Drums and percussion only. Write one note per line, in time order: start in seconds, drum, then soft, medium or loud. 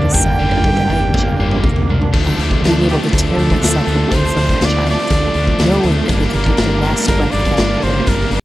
0.14 kick loud
0.14 floor tom medium
0.51 floor tom medium
0.64 kick loud
0.77 floor tom medium
1.14 kick loud
1.14 floor tom medium
1.51 floor tom medium
1.64 kick loud
1.76 floor tom medium
1.90 mid tom medium
2.02 mid tom medium
2.14 kick loud
2.14 crash loud
2.39 closed hi-hat medium
2.51 kick medium
2.64 snare loud
2.64 closed hi-hat loud
2.89 closed hi-hat medium
3.03 snare soft
3.13 kick loud
3.13 closed hi-hat loud
3.27 closed hi-hat soft
3.38 closed hi-hat medium
3.50 kick medium
3.50 closed hi-hat soft
3.63 snare loud
3.63 closed hi-hat loud
3.77 snare soft
3.88 closed hi-hat medium
4.11 kick loud
4.11 closed hi-hat loud
4.25 closed hi-hat soft
4.37 closed hi-hat medium
4.49 kick medium
4.49 closed hi-hat medium
4.61 snare loud
4.61 closed hi-hat loud
4.86 closed hi-hat medium
4.99 closed hi-hat soft
5.10 kick loud
5.10 closed hi-hat loud
5.34 closed hi-hat medium
5.47 kick medium
5.59 snare loud
5.59 closed hi-hat loud
5.72 closed hi-hat medium
5.83 closed hi-hat medium
6.08 kick loud
6.08 closed hi-hat loud
6.21 snare soft
6.33 closed hi-hat medium
6.46 kick medium
6.57 snare loud
6.57 closed hi-hat loud
6.83 closed hi-hat medium
7.07 kick loud
7.07 closed hi-hat loud
7.20 closed hi-hat soft
7.32 closed hi-hat medium
7.45 kick medium
7.45 closed hi-hat soft
7.57 snare loud
7.57 closed hi-hat loud
7.82 closed hi-hat medium
8.07 kick loud
8.07 closed hi-hat medium
8.19 snare soft
8.19 closed hi-hat soft
8.31 closed hi-hat medium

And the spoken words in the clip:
the side of a dying child and being able to tear myself away from that child, knowing that they could take their last breath without me there.